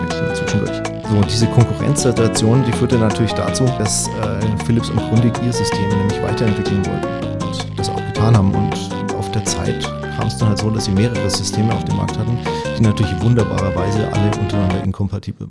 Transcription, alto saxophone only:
Already playing: B4
1.24 F#4
1.42 E4
1.80 D4
2.17 E4
2.36 G#4
2.74 G#4
2.93 B4
3.30 D#5
4.99 D#4
5.35 F4
5.54 A#4
6.10 A4
6.28 F#4
6.85 F4
7.22 D#4
7.98 G4
8.17 G#4
9.48 F4
9.66 G4
10.97 B4
11.15 C5
12.47 A#4
12.65 C5
13.40 B4
13.59 C5
13.78 A#4
13.96 G4
14.14 E4
14.34 F4
14.52 D#4
14.71 C#4

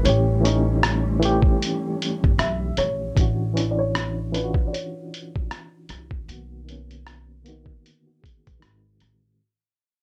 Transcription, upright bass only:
0.05 A1
2.24 G1
2.38 B1
2.77 A#1
3.17 A1
5.89 C2
6.28 B1
8.47 A#1
8.62 G#1
9.01 A1

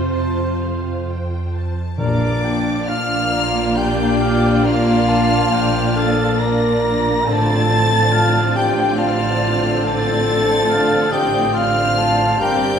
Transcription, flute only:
Already playing: C5
1.98 D5
2.88 F5
3.77 G5
4.65 F5
5.95 A5
6.38 A#5
7.26 A5
8.56 G5
8.98 F5
9.83 A5
11.12 G5
11.54 F5
12.40 G5

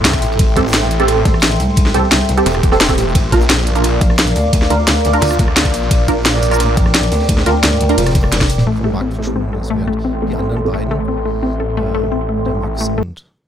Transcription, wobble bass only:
1.25 A1
1.60 C2
4.01 A#1
4.36 D2
6.77 A#1
7.12 D2
7.98 F1
8.32 F1

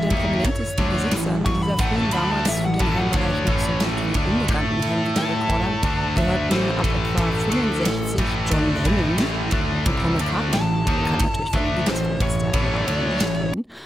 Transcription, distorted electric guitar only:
0.12 D#3 A#3 D#4
0.46 muted distorted electric guitar stroke
0.78 D3 A3 D4
1.12 A2 E3
1.47 A2 E3
1.80 A2 E3 A3
2.14 D3 A3 D4
2.47 A2 E3
2.80 A2 E3 A3
3.14 D3 A3 D4
3.47 A2 E3 A3
4.16 D3 A3 D4
4.49 A3 E4 A4
5.84 D3 A3 D4
6.50 A2 E3 A3
7.17 A2 E3 A3
7.50 D3 A3 D4
7.85 A2 E3
8.18 A2 E3 A3
8.52 D3 A3 D4
8.86 A2 E3 A3
9.52 D3 A3 D4
9.87 C3 G3 C4
10.20 D3 A3 D4
10.54 A2 E3
10.87 D#3 A#3 D#4
11.21 muted distorted electric guitar stroke
11.53 D3 A3 D4
11.88 A2 E3
12.22 A2 E3
12.53 A2 E3 A3
12.86 D3 A3 D4
13.20 A2 E3

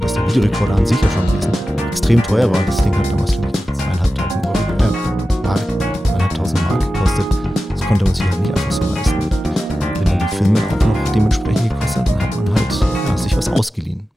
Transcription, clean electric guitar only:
0.02 muted clean electric guitar stroke
0.16 D#3 G#3 C4 F4
0.27 muted clean electric guitar stroke
0.52 D#3 G#3 C4 F4
0.66 muted clean electric guitar stroke
0.77 muted clean electric guitar stroke
0.91 G#3 C4 F4
1.02 F3 A#3 D4 G4
1.18 muted clean electric guitar stroke
1.42 muted clean electric guitar stroke
1.67 muted clean electric guitar stroke
1.78 F3 A#3 D4 G4
1.92 muted clean electric guitar stroke
2.03 muted clean electric guitar stroke
2.18 F3 A#3 D4 G4
2.29 muted clean electric guitar stroke
2.54 F3 A#3 D4 G4
2.69 muted clean electric guitar stroke
2.79 muted clean electric guitar stroke
2.93 G#3 C4 F4
3.18 muted clean electric guitar stroke
3.43 muted clean electric guitar stroke
3.68 muted clean electric guitar stroke
3.79 D#3 G#3 C4 F4
3.94 muted clean electric guitar stroke
4.04 muted clean electric guitar stroke
4.18 D#3 G#3 C4 F4
4.30 muted clean electric guitar stroke
4.54 D#3 G#3 C4 F4
4.69 muted clean electric guitar stroke
4.80 muted clean electric guitar stroke
4.94 A#3 C#4 F#4
5.19 muted clean electric guitar stroke
5.44 muted clean electric guitar stroke
5.69 muted clean electric guitar stroke
5.81 D#3 A#3 C#4 F#4
5.95 muted clean electric guitar stroke
6.06 muted clean electric guitar stroke
6.20 D#3 A#3 C#4 F#4
6.31 muted clean electric guitar stroke
6.56 D#3 A#3 C#4 F#4
6.70 muted clean electric guitar stroke
6.81 muted clean electric guitar stroke
6.94 A#3 C#4 F#4
7.06 F3 A#3 C#4 G#4
7.20 muted clean electric guitar stroke
7.46 muted clean electric guitar stroke
7.71 muted clean electric guitar stroke
7.81 F3 A#3 C#4 G#4
7.95 muted clean electric guitar stroke
8.06 muted clean electric guitar stroke
8.20 F3 A#3 C#4 G#4
8.31 muted clean electric guitar stroke
8.56 F3 A#3 C#4 G#4
8.71 muted clean electric guitar stroke
8.81 muted clean electric guitar stroke
8.96 A#3 C#4 G#4
9.06 F3 A#3 D4 G4
9.20 muted clean electric guitar stroke
9.45 muted clean electric guitar stroke
9.71 muted clean electric guitar stroke
9.81 F3 A#3 D4 G4
9.95 muted clean electric guitar stroke
10.06 muted clean electric guitar stroke
10.21 F3 A#3 D4 G4
10.32 muted clean electric guitar stroke
10.56 F3 A#3 D4 G4
10.70 muted clean electric guitar stroke
10.82 muted clean electric guitar stroke
10.95 G#3 C4 F4
11.20 muted clean electric guitar stroke
11.45 muted clean electric guitar stroke
11.70 muted clean electric guitar stroke
11.81 D#3 G#3 C4 F4
11.95 muted clean electric guitar stroke
12.06 muted clean electric guitar stroke
12.20 D#3 G#3 C4 F4
12.31 muted clean electric guitar stroke
12.56 D#3 G#3 C4 F4
12.70 muted clean electric guitar stroke
12.81 muted clean electric guitar stroke
12.95 A#3 C#4 F#4
13.20 muted clean electric guitar stroke
13.46 muted clean electric guitar stroke

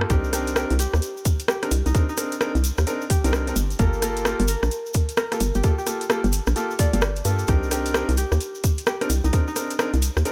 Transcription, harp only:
0.10 G4
0.33 G4
0.56 G4
0.79 G4
1.49 G4
1.86 D#4
2.09 D#4
3.10 G4
3.79 A#4
4.02 A#4
4.25 A#4
4.49 A#4
5.18 A#4
5.55 G4
5.78 G4
6.79 D5
7.48 G4
7.71 G4
7.95 G4
8.18 G4
8.87 G4
9.24 D#4
9.48 D#4

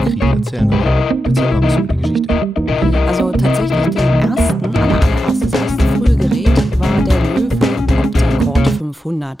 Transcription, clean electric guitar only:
0.07 A#3
0.22 A#3
0.33 G#3
0.59 muted clean electric guitar stroke
0.73 G#3
0.99 muted clean electric guitar stroke
1.10 C4
1.26 A#3
1.37 C4
1.63 muted clean electric guitar stroke
1.78 G3
1.89 muted clean electric guitar stroke
2.15 A#3
2.30 A#3
2.42 G3
2.68 muted clean electric guitar stroke
2.82 G3
3.09 muted clean electric guitar stroke
3.20 C4
3.34 A#3
3.45 C4
3.72 muted clean electric guitar stroke
3.87 G3
3.98 muted clean electric guitar stroke
4.24 A#3
4.38 A#3
4.49 G3
4.76 muted clean electric guitar stroke
4.90 G3
5.17 muted clean electric guitar stroke
5.28 C4
5.42 A#3
5.54 C4
5.80 muted clean electric guitar stroke
5.95 G#3
6.06 muted clean electric guitar stroke
6.32 A#3
6.47 A#3
6.59 G#3
6.84 muted clean electric guitar stroke
6.98 G#3
7.25 muted clean electric guitar stroke
7.37 C4
7.52 A#3
7.64 C4
7.89 muted clean electric guitar stroke
8.04 G#3
8.16 muted clean electric guitar stroke
8.41 A#3
8.56 A#3
8.67 G#3

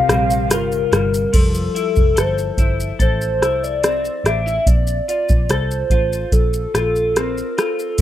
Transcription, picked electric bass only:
0.09 A#1
0.51 G1
0.92 G1
1.34 F1
1.97 F1
2.17 G1
2.58 G1
3.00 A1
3.42 C2
4.24 A1
4.67 A#1
5.30 A#1
5.49 C2
5.90 A1
6.32 A#1
6.75 A#1

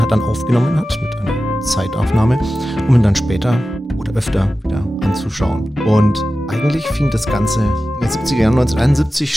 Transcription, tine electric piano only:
Already playing: F#3 C4 E4
1.27 F#3 C4 D4
2.22 F#3 C4 E4
2.40 F#3 C4 E4
3.14 F#3 C4 D4
4.64 F#3 C4 E4
4.84 F#3 C4 D4
5.39 F#3 C4 E4
5.77 F#3 C4 E4
7.27 F#3 C4 F#4
8.22 F#3 C4 E4
8.39 F#3 C4 E4

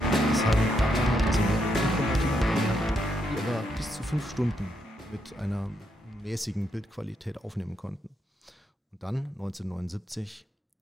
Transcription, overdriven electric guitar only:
Already playing: A2
0.11 D2 B2
0.38 D2 A2
0.53 D2 A2
0.79 D2 A2
0.92 D2 B2
1.19 D2 A2
1.33 A2 E3
1.60 A2 E3
1.75 A2 F#3
2.01 A2 E3
2.15 A2 E3
2.41 A2 E3
2.55 A2 F#3
2.81 A2 E3
2.96 G2 D3
3.23 G2 D3
3.35 G2 E3
3.62 G2 D3
3.76 G2 D3
4.03 G2 D3
4.16 G2 E3
4.43 G2 D3
4.57 D2 A2
4.84 D2 A2
4.98 D2 B2
5.25 D2 A2
5.39 G2 D3
5.66 G2 D3
5.80 G2 E3
6.07 G2 D3
6.21 A2 E3
6.47 A2 E3
6.61 A2 F#3
6.87 A2 E3
7.01 A2 E3
7.27 A2 E3
7.40 A2 F#3
7.66 A2 E3

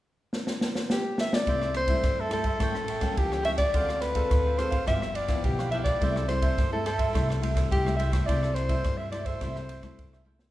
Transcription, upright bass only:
1.46 C2
2.04 G2
2.60 A1
3.17 C#2
3.74 D2
4.31 D2
4.88 G1
5.44 B1
6.01 C2
6.58 G2
7.14 C2
7.71 C2
8.28 C2
8.85 G2
9.42 C2
9.99 C2

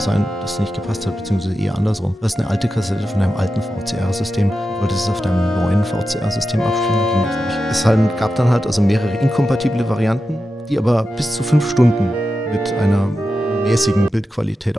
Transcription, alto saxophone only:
0.08 F5
0.85 F5
1.59 F5
2.33 F5
2.49 F5
2.66 F5
2.86 F5
3.03 F5
3.21 F5
3.36 F5
3.55 F5
3.73 F5
3.92 F5
4.11 F5
4.31 F5
4.48 F5
4.67 F5
4.85 F5
5.02 F5
5.20 F5
5.37 F5
5.55 F5
5.71 F5
5.87 F5
6.05 F5
6.22 F5
6.39 F5
6.56 C#5
6.75 C#5
6.91 C#5
7.10 C#5
7.26 F#5
7.44 F#5
7.60 F#5
7.79 F#5
7.95 D#5
8.14 D#5
8.31 D#5
8.51 D#5
8.70 C#5
8.91 C#5
9.12 C#5
9.31 C#5
9.51 C#5
9.71 C#5
9.90 C#5
10.10 C#5
10.28 C#5
10.48 C#5
10.67 C#5
10.86 C#5
11.03 F4
12.13 A#4
12.47 A4
13.16 G4

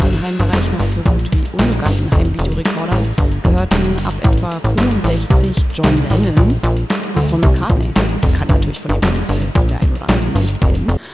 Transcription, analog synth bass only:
0.00 G1
0.40 G1
0.53 F1
0.79 G1
1.06 A#1
1.59 A#1
1.86 G1
2.12 F1
2.39 F1
2.92 A1
3.18 G1
3.45 F1
3.71 E1
3.98 G1
4.24 A1
4.64 A1
4.78 G1
5.04 A1
5.30 C2
5.84 C2
6.10 A1
6.37 A#1
6.63 A#1
7.16 D2
7.43 C2
7.70 A#1
7.96 A1
8.23 F1
8.49 G1
8.89 G1
9.02 F1
9.29 G1
9.55 A#1
10.09 A#1
10.35 G1
10.62 F1
10.88 F1

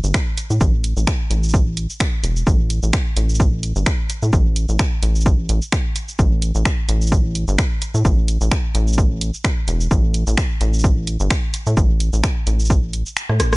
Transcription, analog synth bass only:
0.04 G1
0.50 A2
0.61 A1
0.97 A1
1.30 A1
2.24 E1
2.47 A1
2.83 A1
3.17 A1
3.76 G1
4.23 A2
4.33 A1
4.69 A1
5.03 A1
5.49 A1
6.19 A1
6.55 A1
6.89 A1
7.48 G1
7.94 A2
8.05 A1
8.41 A1
8.75 A1
9.68 E1
9.91 A1
10.27 A1
10.61 A1
11.20 G1
11.67 A2
11.77 A1
12.13 A1
12.47 A1
13.29 A2
13.40 A1

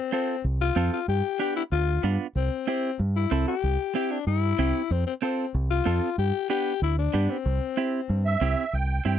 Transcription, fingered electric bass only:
0.44 C2
0.76 F2
1.08 G2
1.72 D2
2.04 G2
2.35 C2
2.99 G2
3.31 C2
3.63 C2
4.27 G2
4.59 C2
4.91 F2
5.54 C2
5.86 F2
6.18 G2
6.82 D2
7.14 G2
7.46 C2
8.09 G2
8.41 C2
8.73 C2
9.05 G2

